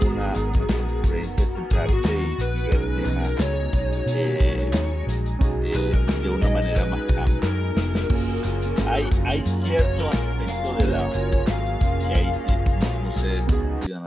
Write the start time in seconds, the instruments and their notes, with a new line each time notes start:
Already playing: electric slide guitar G#4
0.00 picked electric bass G#1, clean electric guitar G#3 B3 F#4 A#4, synth keys B3 D#4 F#4, kick, closed hi-hat
0.05 synth keys A#5
0.20 closed hi-hat
0.35 picked electric bass G#1, clean electric guitar G#3 B3 F#4 A#4, clap, closed hi-hat
0.53 clean electric guitar B3 F#4 A#4, kick, closed hi-hat
0.69 picked electric bass A#1, clean electric guitar G#3 B3 F#4 A#4, snare, clap, closed hi-hat
0.88 closed hi-hat
1.03 picked electric bass F#1, clean electric guitar G#3 B3 F#4 A#4, kick, closed hi-hat
1.22 clean electric guitar B3 F#4 A#4, closed hi-hat
1.38 kick, closed hi-hat
1.55 clean electric guitar B3 F#4 A#4
1.70 picked electric bass G#1, clean electric guitar G#3 B3 F#4 A#4, electric slide guitar G#4, kick, closed hi-hat
1.89 clean electric guitar B3 F#4 A#4, kick, closed hi-hat
1.93 electric slide guitar F#4
2.03 picked electric bass D#2, clean electric guitar G#3 B3 F#4 A#4, snare, clap, closed hi-hat
2.23 clean electric guitar B3 F#4, closed hi-hat
2.38 picked electric bass A#1, electric slide guitar B4, closed hi-hat
2.58 closed hi-hat
2.69 picked electric bass B1, clean electric guitar B2 F#3 G#3 D#4, synth keys C#4 D#4 F#4, kick, closed hi-hat
2.74 synth keys G#4, electric slide guitar B4
3.05 picked electric bass B1, clean electric guitar B2 F#3 G#3 D#4, clap, closed hi-hat
3.23 clean electric guitar F#3 G#3 D#4, electric slide guitar A#4, closed hi-hat
3.38 picked electric bass C#2, clean electric guitar B2 F#3 G#3 D#4, electric slide guitar C#5, snare, clap, closed hi-hat
3.72 picked electric bass B1, clean electric guitar B2 F#3 G#3 D#4, kick, closed hi-hat
3.91 clean electric guitar F#3 G#3 D#4, closed hi-hat
4.06 picked electric bass B2, closed hi-hat
4.24 clean electric guitar F#3 G#3 D#4, closed hi-hat
4.40 picked electric bass B1, clean electric guitar B2 F#3 G#3 D#4, kick, closed hi-hat
4.58 clean electric guitar F#3 G#3 D#4, closed hi-hat
4.72 picked electric bass D#2, clean electric guitar B2 F#3 G#3 D#4, snare, clap, closed hi-hat
4.92 clean electric guitar F#3 G#3 D#4
5.07 picked electric bass A#1, snare, closed hi-hat
5.26 closed hi-hat
5.39 picked electric bass B1, clean electric guitar B2 F#3 G#3 D#4, synth keys C#4 D#4 F#4, kick, closed hi-hat
5.44 synth keys G#4
5.73 picked electric bass B1, clean electric guitar B2 F#3 G#3 D#4, electric slide guitar B4, clap, closed hi-hat
5.92 clean electric guitar F#3 G#3 D#4, electric slide guitar A#4, kick, closed hi-hat
6.08 picked electric bass C#2, clean electric guitar B2 F#3 G#3 D#4, snare, clap, closed hi-hat
6.41 picked electric bass A#1, clean electric guitar B2 F#3 G#3 D#4, electric slide guitar D#5, kick, closed hi-hat
6.60 clean electric guitar F#3 G#3 D#4, closed hi-hat
6.75 electric slide guitar B4, kick, closed hi-hat
6.93 clean electric guitar F#3 G#3 D#4
7.08 picked electric bass B1, clean electric guitar B2 F#3 G#3 D#4, kick, closed hi-hat
7.27 clean electric guitar F#3 G#3 D#4, kick, closed hi-hat
7.42 picked electric bass F#2, clean electric guitar B2 F#3 G#3 D#4, electric slide guitar A#4, snare, clap
7.76 picked electric bass F1, snare
7.95 snare
8.09 picked electric bass F#1, clean electric guitar F#3 A#3 C#4 F4, analog synth pad F#3 C#4 F4 G#4 A#4, synth keys A#3 C#4 F4, kick, crash
8.13 synth keys G#4
8.43 picked electric bass F#1, clean electric guitar F#3 A#3 C#4 F4, clap, closed hi-hat
8.62 clean electric guitar A#3 C#4 F4, closed hi-hat
8.77 picked electric bass G#1, clean electric guitar F#3 A#3 C#4 F4, snare, clap, closed hi-hat
9.12 picked electric bass F#1, clean electric guitar F#3 A#3 C#4 F4, kick, closed hi-hat
9.29 clean electric guitar A#3 C#4 F4, closed hi-hat
9.45 picked electric bass F#2, closed hi-hat
9.63 clean electric guitar A#3 C#4 F4, closed hi-hat
9.78 picked electric bass F#1, clean electric guitar F#3 A#3 C#4 F4, electric slide guitar C#5, kick, closed hi-hat
9.97 clean electric guitar A#3 C#4 F4, electric slide guitar A#4, closed hi-hat
10.11 picked electric bass A#1, clean electric guitar F#3 A#3 C#4 F4, snare, clap, closed hi-hat
10.31 clean electric guitar A#3 C#4 F4
10.47 picked electric bass F1, electric slide guitar F5, snare, closed hi-hat
10.65 closed hi-hat
10.78 picked electric bass F#1, clean electric guitar F#3 A#3 C#4 F4, synth keys A#3 C#4 F4, kick, closed hi-hat
10.83 synth keys A#4, electric slide guitar C#5
10.98 closed hi-hat
11.12 picked electric bass F#1, clean electric guitar F#3 A#3 C#4 F4, clap, closed hi-hat
11.32 clean electric guitar A#3 C#4 F4, kick, closed hi-hat
11.46 picked electric bass G#1, clean electric guitar F#3 A#3 C#4 F4, electric slide guitar F5, snare, clap, closed hi-hat
11.66 closed hi-hat
11.80 picked electric bass F1, clean electric guitar F#3 A#3 C#4 F4, kick, closed hi-hat
11.99 clean electric guitar A#3 C#4 F4, closed hi-hat
12.14 kick, closed hi-hat
12.33 clean electric guitar A#3 C#4 F4, closed hi-hat
12.46 picked electric bass F#1, clean electric guitar F#3 A#3 C#4 F4, kick, closed hi-hat
12.66 clean electric guitar A#3 C#4 F4, kick, closed hi-hat
12.81 picked electric bass A#1, clean electric guitar F#3 A#3 C#4 F4, snare, clap, closed hi-hat
13.16 picked electric bass B1, snare, closed hi-hat
13.34 closed hi-hat
13.47 picked electric bass C#2, clean electric guitar C#3 B3 D#4 F#4, analog synth pad C#3 G#3 B3 D#4 F#4, synth keys B3 D#4 F#4, kick, closed hi-hat
13.52 synth keys G#4
13.82 clean electric guitar C#3, clap, closed hi-hat